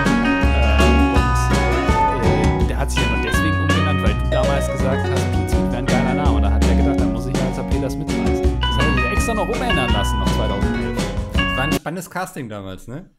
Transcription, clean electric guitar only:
0.06 0.24 C#4 loud
0.25 0.43 D#4 loud
0.43 0.77 C#4 loud
0.79 1.17 C#4 medium
1.16 2.21 B3 loud
2.97 3.27 B4 medium
3.27 3.34 C5 medium
3.34 3.69 C#5 medium
3.69 5.30 D#5 medium
8.63 8.81 B4 medium
8.80 8.97 C#5 medium
8.97 9.67 D#5 loud
9.70 9.88 C#5 medium
9.88 10.94 B4 medium
11.39 11.77 C#5 medium

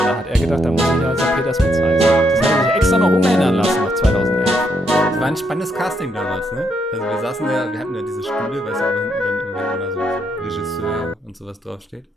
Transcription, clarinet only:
0.00 0.18 F#4 medium
0.81 1.01 G#4 medium
0.99 1.21 A#4 medium
1.19 1.41 B4 medium
1.43 1.62 B4 medium
1.61 2.42 C#5 loud
2.41 2.64 D#5 medium
2.63 2.78 E5 medium
2.79 3.18 A#4 medium
3.43 3.63 G#4 medium
3.61 3.87 F#4 medium
3.86 4.05 A#4 medium
4.05 4.84 B4 medium
5.11 5.33 D#4 medium
5.31 5.73 F#4 medium
5.74 5.94 G#4 medium
5.98 6.06 G#4 medium
6.17 6.25 A#4 medium
6.26 6.55 B4 medium
6.56 6.67 C5 medium
6.70 7.02 A#4 medium
7.01 7.44 G#4 medium
7.42 7.64 D#4 medium
7.64 7.86 D#4 medium
7.84 8.26 F#4 medium
8.25 8.47 G#4 medium
8.48 8.69 G#4 medium
8.68 8.78 A#4 medium
8.79 9.12 B4 medium
9.11 9.19 C#5 medium
9.20 9.44 B4 medium
9.44 9.55 B4 medium
9.53 9.96 A#4 medium
9.96 10.21 F#4 medium
10.20 10.39 A#4 medium
10.38 10.81 G#4 medium
10.81 11.03 G#4 medium
11.03 11.14 B4 medium

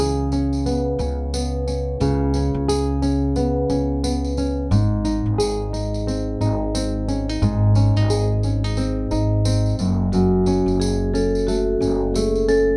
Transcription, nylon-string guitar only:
0.00 2.00 C#3 medium
0.00 0.10 E3 medium
0.00 0.31 C#4 medium
0.00 2.68 G#4 medium
0.33 0.99 C#4 medium
0.66 1.33 B3 medium
1.00 1.66 C#4 medium
1.34 3.35 B3 medium
1.68 2.34 C#4 medium
2.01 4.72 C#3 medium
2.35 3.01 C#4 medium
2.68 5.38 G#4 medium
3.02 3.69 C#4 medium
3.36 4.03 B3 medium
3.70 4.37 C#4 medium
4.04 4.80 B3 medium
4.38 4.80 C#4 medium
4.71 7.41 G#2 medium
5.05 5.72 D#4 medium
5.38 8.09 G#4 medium
5.73 6.40 D#4 medium
6.07 6.73 C4 medium
6.41 7.08 D#4 medium
6.75 8.76 C4 medium
7.08 7.29 C#4 medium
7.29 7.75 D#4 soft
7.42 9.79 G#2 medium
7.76 7.97 C#4 medium
7.97 8.44 D#4 soft
8.10 9.87 G#4 medium
8.44 8.64 C#4 medium
8.64 9.10 D#4 soft
8.77 9.44 C4 medium
9.11 9.87 D#4 medium
9.45 9.87 C4 medium
9.79 10.12 F#2 medium
10.13 12.76 F#2 medium
10.47 11.14 C#4 medium
11.14 11.81 C#4 medium
11.48 12.15 A3 medium
11.81 12.48 C#4 medium
12.16 12.76 A3 medium
12.48 12.76 C#4 medium

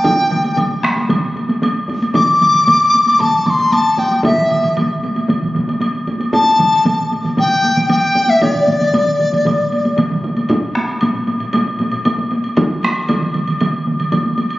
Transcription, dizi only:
0.00 0.57 G5 medium
2.14 3.21 D6 medium
3.20 3.48 A5 medium
3.46 3.74 C6 medium
3.46 3.51 D6 medium
3.72 4.00 A5 medium
3.99 4.24 G5 medium
4.24 4.73 E5 medium
6.34 7.08 A5 medium
7.40 7.87 G5 medium
7.91 8.31 G5 medium
8.30 8.44 E5 medium
8.43 9.98 D5 medium

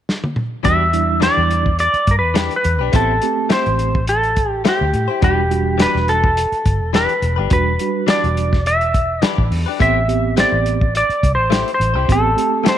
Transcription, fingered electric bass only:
0.65 1.27 E2 medium
1.37 1.87 E2 medium
1.94 muted fingered electric bass stroke soft
2.07 2.23 G2 medium
2.23 2.48 E2 medium
2.65 2.81 E2 medium
2.81 2.92 B1 medium
2.93 3.18 A1 medium
3.66 4.65 A1 medium
4.81 4.92 D2 medium
4.94 5.07 A2 medium
5.23 5.85 E1 loud
5.95 6.44 E1 medium
6.52 muted fingered electric bass stroke soft
6.66 6.80 G1 medium
6.80 7.05 E1 medium
7.22 7.38 E1 medium
7.38 7.50 G1 medium
7.51 7.76 E1 medium
8.24 9.22 E1 medium
9.38 9.50 A1 medium
9.51 9.64 E2 medium
9.81 10.43 A1 medium
10.52 11.02 A1 medium
11.09 muted fingered electric bass stroke soft
11.23 11.37 C2 medium
11.37 11.62 A1 medium
11.80 11.95 A1 medium
11.95 12.06 C2 medium
12.09 12.34 A1 medium

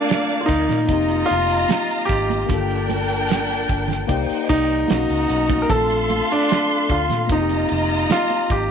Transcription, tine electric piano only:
0.00 0.84 A3 medium
0.00 0.86 C4 medium
0.00 0.88 F4 medium
0.00 0.87 D5 medium
0.85 2.44 A#3 medium
0.85 2.45 C4 medium
0.90 2.46 D#4 medium
0.90 2.48 G4 medium
2.46 4.05 A#3 medium
2.46 4.06 D4 medium
2.51 4.07 F4 medium
2.51 4.08 A4 medium
4.08 4.87 A#3 medium
4.08 4.89 D#4 medium
4.08 4.91 G4 medium
4.08 4.89 D5 medium
4.88 5.69 A#3 medium
4.88 5.70 C#4 medium
4.88 5.70 D#4 medium
4.88 5.71 F#4 medium
5.67 7.26 A3 medium
5.67 7.27 C4 medium
5.73 7.28 D4 medium
5.73 7.30 F4 medium
7.27 8.70 A#3 medium
7.27 8.70 C4 medium
7.32 8.70 D#4 medium
7.32 7.39 F4 medium
7.42 8.70 G4 medium

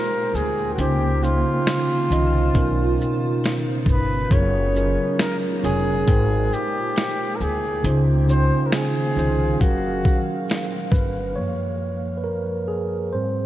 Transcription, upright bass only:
0.34 0.74 D2 medium
0.78 1.42 C#2 medium
2.10 2.51 C2 medium
2.55 2.95 B1 medium
3.86 4.27 G1 medium
4.31 4.95 F#1 loud
5.64 6.04 F1 medium
6.08 6.48 G#1 medium
7.40 7.81 D2 medium
7.84 8.48 C#2 loud
9.16 9.61 C2 medium
9.61 10.01 F#1 medium
10.92 11.33 G1 medium

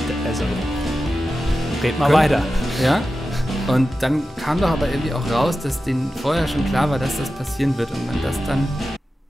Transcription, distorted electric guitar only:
0.00 0.39 D3 medium
0.00 0.40 A3 medium
0.00 0.40 D4 medium
0.39 0.61 B2 medium
0.39 0.61 F#3 loud
0.39 0.62 B3 loud
0.61 1.04 D3 medium
0.61 1.05 A3 loud
0.61 1.05 D4 medium
1.05 1.27 E3 loud
1.05 1.27 B3 medium
1.05 1.28 E4 loud
1.26 1.70 E2 loud
1.26 1.70 B2 loud
1.26 1.71 E3 loud
1.70 2.14 D3 medium
1.70 2.14 A3 medium
1.70 2.15 D4 medium
2.14 2.58 B2 medium
2.14 2.59 F#3 medium
2.14 2.59 B3 loud
2.59 2.81 E2 medium
2.59 2.81 B2 medium
2.59 2.81 E3 medium
2.81 3.03 D3 loud
2.81 3.03 A3 loud
2.81 3.04 D4 loud
3.03 3.24 E2 loud
3.03 3.25 B2 loud
3.03 3.26 E3 loud
3.25 3.43 E2 medium
3.25 3.44 B2 medium
3.47 3.69 G2 medium
3.47 3.69 D3 loud
3.47 3.70 G3 medium
4.57 4.79 D3 loud
4.57 4.80 A3 loud
4.57 4.80 D4 loud
4.79 5.00 E2 loud
4.79 5.01 B2 loud
4.79 5.03 E3 loud
5.01 5.20 E2 medium
5.01 5.20 B2 medium
5.23 5.46 G2 loud
5.23 5.46 D3 medium
5.23 5.46 G3 medium
6.36 6.57 D3 medium
6.36 6.58 A3 medium
6.36 6.58 D4 loud
6.57 6.79 G2 loud
6.57 6.79 D3 loud
6.57 6.80 G3 loud
6.80 6.98 G2 medium
6.80 6.98 D3 medium
7.03 7.24 A2 medium
7.03 7.24 E3 medium
7.03 7.24 A3 loud
8.12 8.34 E3 medium
8.12 8.34 B3 loud
8.12 8.35 E4 medium
8.35 8.56 G2 loud
8.35 8.56 D3 loud
8.35 8.57 G3 loud
8.57 8.75 G2 medium
8.57 8.75 D3 medium
8.79 8.97 A2 medium
8.79 8.97 E3 medium
8.79 8.97 A3 loud

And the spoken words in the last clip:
also, red mal Könnte- weiter. Ja. Und dann kam doch aber irgendwie auch raus, dass denen vorher schon klar war, dass das passieren wird und man das dann